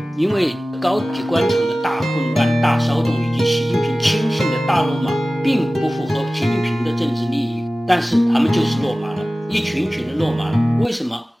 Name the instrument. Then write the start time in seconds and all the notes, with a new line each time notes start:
steel-string acoustic guitar
Already playing: D3 A#3 D4 G4
0.30 C3
0.98 D#4 A#4
1.36 A#4
1.41 G#4
1.49 A#4
2.00 D#3 C5
2.36 A#2 D5
3.05 C5
3.39 A#4
3.74 G#4
4.05 D#3 A#4
4.39 C3 C5
4.75 A#4
5.08 G#4
5.75 G4
6.09 D#3 G#4
6.42 A#2 F4
8.12 A#3
8.47 A#2 D#3 G#3 G#4
8.81 D#3
9.16 G#3
9.50 F2
9.86 G#3
10.19 D#3
10.53 A#2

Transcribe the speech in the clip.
因为高级官场的大混乱、大骚动，以及习近平亲信的大落马，并不符合习近平的政治利益。但是他们就是落马了，一群群的落马了。为什么？